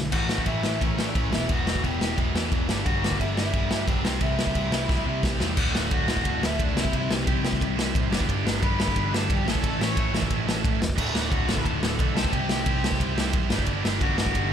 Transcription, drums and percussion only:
0.12 kick, crash
0.29 snare
0.38 kick
0.46 kick, crash
0.63 snare
0.81 kick, crash
0.99 snare
1.15 kick, crash
1.33 snare
1.49 kick, crash
1.67 snare
1.75 kick
1.84 kick, crash
2.01 snare
2.18 kick, crash
2.36 snare
2.52 kick, crash
2.69 snare
2.86 kick, crash
3.04 snare
3.12 kick
3.20 kick, crash
3.37 snare
3.53 kick, crash
3.71 snare
3.88 kick, crash
4.05 snare
4.21 kick, crash
4.39 snare
4.47 kick
4.55 kick, crash
4.72 snare
4.89 kick, snare
5.23 kick, snare
5.40 snare
5.57 kick, crash
5.75 snare
5.91 kick, ride
6.08 snare
6.17 kick
6.25 kick, ride
6.43 snare
6.60 kick, ride
6.77 snare
6.85 kick
6.93 kick, ride
7.11 snare
7.27 kick, ride
7.45 snare
7.53 kick
7.61 kick, ride
7.79 snare
7.95 kick, ride
8.13 snare
8.20 kick
8.29 kick, ride
8.47 snare
8.63 kick, ride
8.80 snare
8.88 kick
8.96 kick, ride
9.14 snare
9.30 kick, ride
9.48 snare
9.55 kick
9.64 kick, ride
9.81 snare
9.97 kick, ride
10.15 snare
10.22 kick
10.30 kick, ride
10.49 snare
10.65 kick, ride
10.82 snare
10.90 kick
10.98 kick, crash
11.15 snare
11.32 kick, ride
11.49 snare
11.57 kick
11.65 kick, ride
11.83 snare
11.99 kick, ride
12.17 snare
12.25 kick
12.33 kick, ride
12.49 snare
12.66 kick, ride
12.84 snare
12.92 kick
13.00 kick, ride
13.18 snare
13.33 kick, ride
13.50 snare
13.59 kick
13.66 kick, ride
13.85 snare
14.01 kick, ride
14.18 snare
14.26 kick
14.35 kick, ride

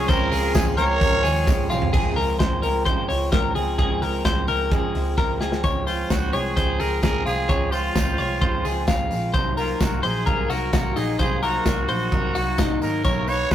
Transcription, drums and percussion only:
0.09 kick, hi-hat pedal, open hi-hat, tambourine
0.32 hi-hat pedal, open hi-hat, tambourine
0.55 kick, snare, hi-hat pedal, open hi-hat, tambourine
0.78 hi-hat pedal, open hi-hat, tambourine
1.01 kick, hi-hat pedal, open hi-hat, tambourine
1.25 hi-hat pedal, open hi-hat, tambourine
1.47 kick, snare, tambourine
1.70 mid tom, tambourine
1.82 floor tom
1.94 kick, crash
2.17 open hi-hat
2.40 kick, snare, closed hi-hat
2.63 open hi-hat
2.86 kick, closed hi-hat
3.10 open hi-hat
3.32 kick, snare, closed hi-hat
3.56 open hi-hat
3.79 kick, closed hi-hat
4.02 open hi-hat
4.25 kick, snare, closed hi-hat
4.48 open hi-hat
4.72 kick, closed hi-hat
4.95 open hi-hat
5.18 kick, snare
5.41 snare
5.52 snare
5.64 kick, closed hi-hat, tambourine
5.87 open hi-hat, tambourine
6.10 kick, snare, closed hi-hat, tambourine
6.33 open hi-hat, tambourine
6.57 kick, closed hi-hat
6.80 open hi-hat, tambourine
7.03 kick, snare, closed hi-hat, tambourine
7.26 open hi-hat, tambourine
7.49 kick, closed hi-hat, tambourine
7.72 open hi-hat, tambourine
7.95 kick, snare, closed hi-hat, tambourine
8.18 open hi-hat, tambourine
8.42 kick, closed hi-hat
8.65 open hi-hat, tambourine
8.87 kick, snare, closed hi-hat, tambourine
9.11 open hi-hat, tambourine
9.34 kick, closed hi-hat, tambourine
9.57 open hi-hat, tambourine
9.81 kick, snare, closed hi-hat, tambourine
10.04 open hi-hat
10.27 kick, closed hi-hat
10.50 open hi-hat, tambourine
10.73 kick, snare, closed hi-hat, tambourine
10.96 open hi-hat, tambourine
11.19 kick, closed hi-hat, tambourine
11.43 open hi-hat, tambourine
11.66 kick, snare, closed hi-hat, tambourine
11.88 open hi-hat
12.12 kick, closed hi-hat, tambourine
12.35 open hi-hat, tambourine
12.58 kick, snare, closed hi-hat, tambourine
12.82 open hi-hat, tambourine
13.04 kick, closed hi-hat, tambourine
13.28 open hi-hat, tambourine
13.51 kick, snare, closed hi-hat, tambourine

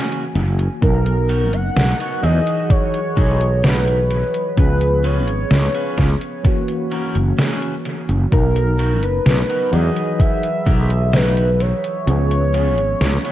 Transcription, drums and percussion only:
0.12 closed hi-hat
0.36 closed hi-hat
0.59 closed hi-hat
0.82 kick, closed hi-hat
1.06 closed hi-hat
1.29 closed hi-hat
1.53 closed hi-hat
1.76 snare, closed hi-hat
2.00 closed hi-hat
2.23 closed hi-hat
2.47 closed hi-hat
2.70 kick, closed hi-hat
2.94 closed hi-hat
3.17 kick, closed hi-hat
3.41 closed hi-hat
3.64 snare, closed hi-hat
3.87 closed hi-hat
4.10 closed hi-hat
4.34 closed hi-hat
4.57 kick, closed hi-hat
4.81 closed hi-hat
5.04 closed hi-hat
5.28 closed hi-hat
5.51 snare, closed hi-hat
5.75 closed hi-hat
5.98 kick, snare, closed hi-hat
6.22 closed hi-hat
6.45 kick, closed hi-hat
6.68 closed hi-hat
6.92 closed hi-hat
7.15 closed hi-hat
7.39 snare, closed hi-hat
7.62 closed hi-hat
7.85 closed hi-hat
8.09 closed hi-hat
8.32 kick, closed hi-hat
8.56 closed hi-hat
8.79 closed hi-hat
9.03 closed hi-hat
9.26 snare, closed hi-hat
9.50 closed hi-hat
9.73 closed hi-hat
9.97 closed hi-hat
10.20 kick, closed hi-hat
10.43 closed hi-hat
10.67 kick, closed hi-hat
10.90 closed hi-hat
11.14 snare, closed hi-hat
11.37 closed hi-hat
11.60 closed hi-hat
11.84 closed hi-hat
12.07 closed hi-hat
12.31 closed hi-hat
12.54 closed hi-hat
12.78 closed hi-hat
13.01 snare, closed hi-hat
13.25 closed hi-hat

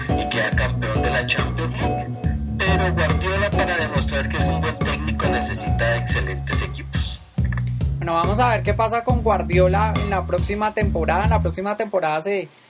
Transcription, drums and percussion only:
0.09 kick, open hi-hat, low bongo
0.34 high bongo
0.52 kick
0.95 kick, closed hi-hat
1.38 kick, cross-stick, high bongo
1.80 kick, closed hi-hat, low bongo
2.24 kick
2.66 kick, closed hi-hat, high bongo
3.09 kick, cross-stick, high bongo
3.52 kick, open hi-hat, low bongo
3.78 high bongo
3.96 kick
4.38 kick, closed hi-hat
4.81 kick, cross-stick, high bongo
5.23 kick, closed hi-hat, low bongo
5.67 kick
6.10 kick, closed hi-hat
6.53 kick, cross-stick
6.95 kick, open hi-hat
7.38 kick
7.81 kick, closed hi-hat
8.24 kick, cross-stick
8.65 kick, closed hi-hat
9.09 kick
9.53 kick, open hi-hat
9.96 kick, cross-stick
10.38 kick, open hi-hat
10.81 kick
11.24 kick, closed hi-hat

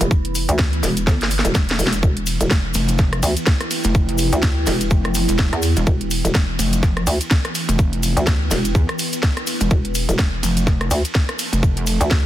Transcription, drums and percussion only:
0.01 closed hi-hat, cabasa
0.11 kick, cabasa
0.25 closed hi-hat
0.35 open hi-hat, cabasa
0.49 closed hi-hat, cabasa
0.58 kick, snare, cabasa
0.73 closed hi-hat
0.83 snare, open hi-hat, cabasa
0.97 closed hi-hat, cabasa
1.07 kick, snare, cabasa
1.21 snare, closed hi-hat
1.31 open hi-hat, cabasa
1.39 snare
1.45 closed hi-hat, cabasa
1.55 kick, snare, cabasa
1.69 snare, closed hi-hat
1.79 open hi-hat, cabasa
1.87 snare
1.93 closed hi-hat, cabasa
2.03 kick, cabasa
2.17 closed hi-hat
2.26 open hi-hat, ride, cabasa
2.40 closed hi-hat, cabasa
2.51 kick, snare, cabasa
2.74 open hi-hat, ride, cabasa
2.88 closed hi-hat, cabasa
2.98 kick, snare, cabasa
3.13 cross-stick, closed hi-hat
3.23 open hi-hat, ride, cabasa
3.37 closed hi-hat, cabasa
3.46 kick, snare, cabasa
3.61 cross-stick, closed hi-hat
3.71 open hi-hat, ride, cabasa
3.84 closed hi-hat, cabasa
3.95 kick, cabasa
4.09 closed hi-hat
4.18 open hi-hat, ride, cabasa
4.32 closed hi-hat, cabasa
4.43 kick, snare, cabasa
4.67 snare, open hi-hat, ride, cabasa
4.81 closed hi-hat, cabasa
4.91 kick, cabasa
5.05 cross-stick, closed hi-hat
5.14 open hi-hat, ride, cabasa
5.28 closed hi-hat, cabasa
5.38 kick, snare, cabasa
5.53 cross-stick, closed hi-hat
5.62 open hi-hat, ride, cabasa
5.77 closed hi-hat, cabasa
5.87 kick, cabasa
6.01 closed hi-hat
6.11 open hi-hat, ride, cabasa
6.25 closed hi-hat, cabasa
6.35 kick, snare, cabasa
6.59 open hi-hat, ride, cabasa
6.73 closed hi-hat, cabasa
6.83 kick, snare, cabasa
6.97 cross-stick, closed hi-hat
7.07 open hi-hat, ride, cabasa
7.21 closed hi-hat, cabasa
7.31 kick, snare, cabasa
7.45 cross-stick, closed hi-hat
7.55 open hi-hat, ride, cabasa
7.69 closed hi-hat, cabasa
7.79 kick, cabasa
7.93 closed hi-hat
8.03 open hi-hat, ride, cabasa
8.17 closed hi-hat, cabasa
8.27 kick, snare, cabasa
8.51 snare, open hi-hat, ride, cabasa
8.65 closed hi-hat, cabasa
8.75 kick, cabasa
8.89 cross-stick, closed hi-hat
8.99 open hi-hat, ride, cabasa
9.13 closed hi-hat, cabasa
9.23 kick, snare, cabasa
9.37 cross-stick, closed hi-hat
9.47 open hi-hat, ride, cabasa
9.60 closed hi-hat, cabasa
9.71 kick, cabasa
9.85 closed hi-hat
9.95 open hi-hat, ride, cabasa
10.09 closed hi-hat, cabasa
10.19 kick, snare, cabasa
10.43 open hi-hat, ride, cabasa
10.57 closed hi-hat, cabasa
10.67 kick, snare, cabasa
10.81 cross-stick, closed hi-hat
10.91 open hi-hat, ride, cabasa
11.05 closed hi-hat, cabasa
11.15 kick, snare, cabasa
11.29 cross-stick, closed hi-hat
11.39 open hi-hat, ride, cabasa
11.53 closed hi-hat, cabasa
11.63 kick, cabasa
11.77 closed hi-hat
11.87 open hi-hat, ride, cabasa
12.01 closed hi-hat, cabasa
12.11 kick, snare, cabasa

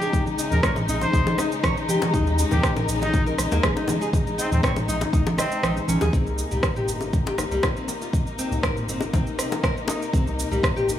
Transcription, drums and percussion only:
0.02 shaker
0.13 kick, low conga, shaker
0.26 muted conga, shaker
0.39 shaker
0.51 mid tom, high conga, shaker
0.63 kick, cross-stick, muted conga, shaker
0.76 mid tom, high bongo, high conga, shaker
0.89 shaker
1.01 high bongo, muted conga, shaker
1.13 kick, shaker
1.26 high bongo, high conga, shaker
1.38 cross-stick, low bongo, muted conga, shaker
1.52 shaker
1.64 kick, cross-stick, high conga, shaker
1.77 muted conga, shaker
1.89 high conga, shaker
2.02 high bongo, low bongo, high conga, shaker
2.14 kick, low conga, shaker
2.27 muted conga, shaker
2.39 shaker
2.51 mid tom, low bongo, high conga, shaker
2.63 kick, cross-stick, shaker
2.76 mid tom, high bongo, high conga, shaker
2.89 shaker
3.01 high bongo, muted conga, shaker
3.14 kick, high conga, shaker
3.27 shaker
3.38 cross-stick, muted conga, high conga, shaker
3.52 low bongo, shaker
3.63 kick, cross-stick, high conga, low conga, shaker
3.77 high bongo, muted conga, shaker
3.88 low bongo, high conga, low conga, shaker
4.02 shaker
4.13 kick, low conga, shaker
4.27 muted conga, shaker
4.39 shaker
4.51 mid tom, high conga, shaker
4.63 kick, cross-stick, muted conga, shaker
4.76 mid tom, high bongo, high conga, shaker
4.89 shaker
5.01 high bongo, muted conga, shaker
5.13 kick, shaker
5.27 high bongo, high conga, shaker
5.37 cross-stick, low bongo, muted conga, low conga, shaker
5.52 shaker
5.63 cross-stick, high conga, shaker
5.77 muted conga, shaker
5.88 high conga, shaker
6.01 high bongo, low bongo, high conga, shaker
6.13 kick, shaker
6.27 shaker
6.38 shaker
6.51 mid tom, shaker
6.63 kick, cross-stick, shaker
6.76 mid tom, shaker
6.88 shaker
7.01 high bongo, shaker
7.13 kick, shaker
7.27 high bongo, shaker
7.38 cross-stick, low bongo, shaker
7.52 shaker
7.63 kick, cross-stick, low bongo, shaker
7.77 shaker
7.88 low bongo, shaker
8.02 shaker
8.13 kick, shaker
8.27 shaker
8.39 shaker
8.52 mid tom, shaker
8.63 kick, cross-stick, shaker
8.77 mid tom, shaker
8.89 shaker
9.01 high bongo, shaker
9.13 kick, low bongo, shaker
9.27 shaker
9.39 cross-stick, shaker
9.52 high bongo, low bongo, shaker
9.63 kick, cross-stick, shaker
9.77 shaker
9.88 high bongo, shaker
10.02 shaker
10.13 kick, shaker
10.27 shaker
10.39 shaker
10.52 mid tom, shaker
10.63 kick, cross-stick, shaker
10.77 mid tom, shaker
10.89 shaker

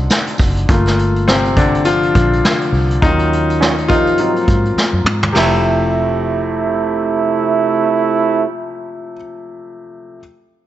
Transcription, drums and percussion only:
0.10 snare, tambourine
0.27 closed hi-hat
0.38 kick, open hi-hat, tambourine
0.57 closed hi-hat
0.69 kick, closed hi-hat
0.86 snare, closed hi-hat
0.99 closed hi-hat
1.16 closed hi-hat
1.28 snare
1.45 closed hi-hat
1.57 kick, closed hi-hat
1.74 closed hi-hat
1.85 closed hi-hat
2.03 closed hi-hat
2.15 kick, closed hi-hat
2.33 closed hi-hat
2.45 snare
2.61 closed hi-hat
2.74 open hi-hat
2.91 closed hi-hat
3.02 kick, closed hi-hat
3.19 closed hi-hat
3.33 closed hi-hat
3.50 closed hi-hat
3.62 snare
3.78 closed hi-hat
3.89 kick, closed hi-hat
4.07 closed hi-hat
4.17 closed hi-hat
4.36 closed hi-hat
4.47 kick, closed hi-hat
4.65 closed hi-hat
4.78 snare
5.06 mid tom
5.23 floor tom
5.35 snare, crash

